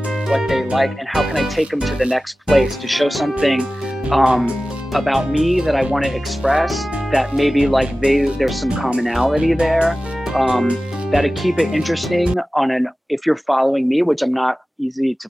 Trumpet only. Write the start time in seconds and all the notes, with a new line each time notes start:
0.05 C5
0.27 A#4
0.49 A#4
0.71 B4
1.15 B4
1.37 B4
1.81 B4
2.49 B4
2.94 F4
3.17 G4
6.50 G4
6.73 G#4
10.05 A#4
10.28 C5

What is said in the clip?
what they like? And how can I take them to the next place to show something um, about me that I want to express that maybe like they there's some commonality there. Um, that'll keep it interesting on an if you're following me, which I'm not easy to